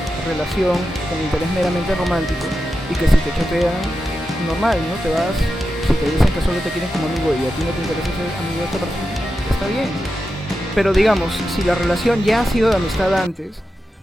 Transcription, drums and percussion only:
0.07 kick, crash
0.51 kick, open hi-hat
0.74 snare, open hi-hat
0.95 kick, crash
1.40 open hi-hat
1.62 snare, open hi-hat
1.85 open hi-hat
2.06 kick, open hi-hat
2.29 kick, open hi-hat
2.51 snare, open hi-hat
2.73 kick, open hi-hat
2.95 kick, crash
3.17 open hi-hat
3.40 snare, open hi-hat
3.61 kick, open hi-hat
3.84 kick, open hi-hat
4.06 kick, open hi-hat
4.28 snare, open hi-hat
4.50 kick, open hi-hat
4.72 kick, open hi-hat
4.95 open hi-hat
5.17 snare, open hi-hat
5.39 kick, open hi-hat
5.61 kick, open hi-hat
5.83 kick, open hi-hat
6.05 snare, open hi-hat
6.27 kick, open hi-hat
6.50 open hi-hat
6.72 open hi-hat
6.94 snare, open hi-hat
7.16 kick, open hi-hat
7.39 open hi-hat
7.61 kick, open hi-hat
7.83 snare, open hi-hat
8.05 kick, open hi-hat
8.28 open hi-hat
8.50 open hi-hat
8.72 snare, open hi-hat
8.94 open hi-hat
9.16 kick, open hi-hat
9.38 kick, open hi-hat
9.62 snare
9.84 snare
9.95 snare
10.05 kick, crash
10.27 crash
10.50 snare, crash
10.72 crash
10.94 kick, crash
11.16 kick, crash
11.39 snare, crash
11.61 kick, snare, crash
11.83 kick, crash
12.06 crash
12.27 snare, crash
12.50 crash
12.72 kick, crash
12.94 kick, crash
13.17 snare, crash

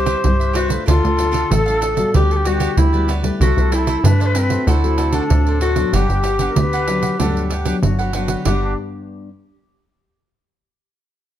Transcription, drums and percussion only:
0.06 pandeiro
0.24 pandeiro
0.41 pandeiro
0.55 pandeiro
0.70 pandeiro
0.88 pandeiro
1.05 pandeiro
1.19 pandeiro
1.34 pandeiro
1.51 pandeiro
1.68 pandeiro
1.82 pandeiro
1.97 pandeiro
2.14 pandeiro
2.31 pandeiro
2.45 pandeiro
2.60 pandeiro
2.77 pandeiro
2.94 pandeiro
3.09 pandeiro
3.24 pandeiro
3.41 pandeiro
3.58 pandeiro
3.72 pandeiro
3.87 pandeiro
4.05 pandeiro
4.21 pandeiro
4.35 pandeiro
4.50 pandeiro
4.68 pandeiro
4.84 pandeiro
4.98 pandeiro
5.12 pandeiro
5.30 pandeiro
5.47 pandeiro
5.61 pandeiro
5.76 pandeiro
5.93 pandeiro
6.10 pandeiro
6.24 pandeiro
6.39 pandeiro
6.56 pandeiro
6.73 pandeiro
6.88 pandeiro
7.03 pandeiro
7.20 pandeiro
7.37 pandeiro
7.50 pandeiro
7.65 pandeiro
7.83 pandeiro
7.99 pandeiro
8.13 pandeiro
8.28 pandeiro
8.45 pandeiro

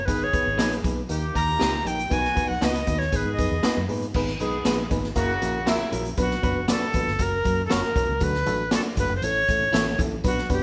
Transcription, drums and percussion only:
0.08 kick, closed hi-hat, tambourine
0.33 kick, closed hi-hat, tambourine, high conga
0.58 snare, closed hi-hat, tambourine, muted conga, high conga
0.72 closed hi-hat
0.82 kick, closed hi-hat, tambourine, muted conga, high conga, low conga
1.09 closed hi-hat, tambourine
1.34 kick, closed hi-hat, tambourine, muted conga
1.49 high conga
1.59 snare, closed hi-hat, tambourine, muted conga
1.72 high conga
1.85 closed hi-hat, tambourine, muted conga, low conga
1.99 closed hi-hat
2.11 kick, closed hi-hat, tambourine
2.25 snare
2.37 kick, closed hi-hat, tambourine, muted conga, high conga
2.62 snare, closed hi-hat, tambourine, high conga
2.75 closed hi-hat
2.87 kick, closed hi-hat, tambourine, muted conga, high conga, low conga
3.01 snare
3.12 kick, closed hi-hat, tambourine
3.38 kick, closed hi-hat, tambourine
3.53 high conga
3.63 snare, closed hi-hat, tambourine
3.76 high conga
3.89 open hi-hat, tambourine, low conga
4.02 closed hi-hat
4.14 kick, crash, tambourine, muted conga, low conga
4.28 snare
4.40 closed hi-hat, tambourine, muted conga, high conga
4.65 snare, closed hi-hat, tambourine, high conga
4.90 kick, closed hi-hat, tambourine, high conga, low conga
5.04 snare
5.16 kick, closed hi-hat, tambourine, muted conga
5.42 closed hi-hat, tambourine
5.56 high conga
5.66 snare, closed hi-hat, tambourine, muted conga
5.80 high conga
5.92 closed hi-hat, tambourine, low conga
6.05 closed hi-hat
6.17 kick, closed hi-hat, tambourine, low conga
6.31 snare
6.43 kick, closed hi-hat, tambourine, muted conga, high conga
6.68 snare, closed hi-hat, tambourine, muted conga, high conga
6.93 kick, closed hi-hat, tambourine, muted conga, low conga
7.08 snare
7.18 kick, closed hi-hat, tambourine
7.44 kick, closed hi-hat, tambourine, muted conga
7.60 high conga
7.70 snare, closed hi-hat, tambourine
7.84 high conga
7.96 kick, closed hi-hat, tambourine, muted conga, low conga
8.20 kick, closed hi-hat, tambourine, muted conga, low conga
8.34 snare
8.46 closed hi-hat, tambourine, muted conga, high conga
8.71 snare, closed hi-hat, tambourine, high conga
8.96 kick, closed hi-hat, tambourine, muted conga, low conga
9.22 closed hi-hat, tambourine
9.48 kick, closed hi-hat, tambourine
9.62 high conga
9.73 snare, closed hi-hat, tambourine, muted conga
9.86 high conga
9.99 kick, closed hi-hat, tambourine, low conga
10.24 kick, closed hi-hat, tambourine, muted conga, low conga
10.38 snare
10.50 kick, closed hi-hat, tambourine, muted conga, high conga

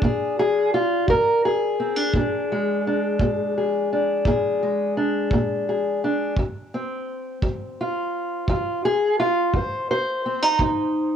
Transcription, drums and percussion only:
0.02 kick
1.08 kick
2.14 kick
3.19 kick
4.25 kick
5.31 kick
6.37 kick
7.42 kick
8.48 kick
9.54 kick
10.59 kick

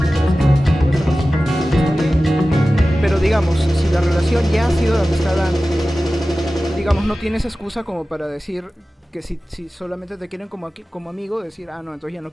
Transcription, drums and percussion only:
0.04 snare, closed hi-hat
0.12 closed hi-hat, high conga, claves, shekere
0.28 high conga
0.40 closed hi-hat, high conga, low conga, shekere
0.55 closed hi-hat
0.65 kick, closed hi-hat, high conga, low conga, claves, shekere
0.81 kick
0.92 snare, closed hi-hat, high conga, claves, shekere
1.09 snare
1.18 closed hi-hat, high conga, shekere
1.33 high conga, claves
1.45 open hi-hat, shekere
1.59 snare, high conga
1.72 kick, closed hi-hat, claves, shekere
1.86 closed hi-hat
1.98 snare, closed hi-hat, shekere
2.13 kick, closed hi-hat
2.24 closed hi-hat, high conga, claves, shekere
2.40 closed hi-hat
2.52 snare, closed hi-hat, high conga, low conga, shekere
2.65 closed hi-hat, low conga
2.77 kick, crash, low conga, claves, shekere
3.06 snare
3.15 snare
3.24 snare
3.31 snare
3.41 snare
3.50 snare
3.60 snare
3.68 snare
3.77 snare
3.84 snare
3.92 snare
4.02 snare
4.10 snare
4.18 snare
4.26 snare
4.35 snare
4.43 snare
4.52 snare
4.61 snare
4.69 snare
4.76 snare
4.85 snare
4.94 snare
5.03 snare
5.12 snare
5.20 snare
5.28 snare
5.36 snare
5.44 snare
5.54 snare
5.63 snare
5.70 snare
5.78 snare
5.87 snare
5.96 snare
6.05 snare
6.12 snare
6.21 snare
6.29 snare
6.37 snare
6.46 snare
6.55 snare
6.63 snare
6.90 kick, crash

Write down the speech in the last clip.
te interesa ser amigo de esta persona, está bien pero digamos, si la relación ya ha sido de amistad antes, digamos, no tienes excusa como para decir que si, si solamente te quieren como, como amigo, decir, ah, no, entonces ya no